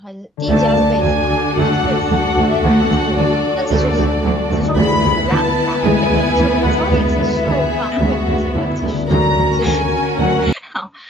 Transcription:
0.37 D3 A3
0.43 F#4 D5
0.48 D2 A3 D4 F#4 A4 A5
0.77 D2 A3
1.03 D2 F#3 G#5
1.57 D2 A3 F#5
1.84 D2 A3
2.11 D2 F#3 F#5
2.37 D2 A3
2.51 E5
2.63 D2 A3 F#5
2.91 D2 A3
3.17 D2 F#3 D5
3.59 C#5
3.70 D2 A3 D5
3.98 D2 A3
4.25 D2 F#3
4.51 D2 A3
4.61 D3
4.65 G#3
4.70 E4
4.74 D2 B3 B4 B5
4.78 D2 G#3 E4
5.04 D2 G#3
5.31 D2 E3 A5
5.84 D2 G#3 G#5
6.11 D2 G#3
6.38 D2 E3
6.64 D2 G#3 F#5
6.91 D2 G#3 E5
7.19 D2 G#3
7.46 D2 E3 G#4
8.01 D2 G#3 F#4
8.29 D2 G#3
8.56 D2 E3 E4
8.83 D2 G#3
8.93 D3
8.97 C#4
9.02 F#4
9.07 A#4 A#5
9.11 D2 F#3 C#4 F#4 A#4
9.38 D2 F#3
9.64 D2 C#3 G#5
10.19 D2 F#3 F#5
10.47 D2 F#3

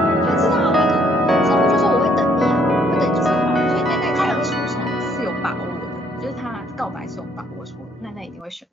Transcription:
Already playing: F#3 E5
0.27 C#4 B4
0.74 D#5
1.28 F#3 E4 A#4 C#5
2.41 B3 B4
2.70 F#4
2.96 B4
3.26 D#5
3.56 F#5
3.86 B5
4.19 D#6
4.52 F#6
4.87 B5

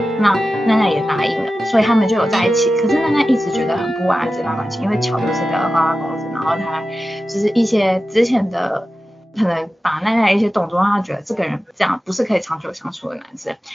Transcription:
Already playing: C3 E3 A#3 C4 A4
0.34 G4
0.53 D3
0.95 E3
1.15 F2 G4
1.59 G4
1.78 F2 A4
2.20 G3
2.33 A3
2.42 C3 E3 A#3 E4 A#4
2.89 G4
3.07 C3
3.53 A#3
3.74 G2 F4
4.22 B3
4.44 A2
4.92 B2
5.17 C3 E3 A#3
5.22 D4
5.27 E4
6.42 G4
6.48 E5

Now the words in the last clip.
那奈奈也答应了，所以他们就有在一起。可是奈奈一直觉得很不安这段感情，因为乔就是个花花公子，然后他就是一些之前的可能把奈奈一些动作让他觉得这个人这样不是可以长久相处的男生。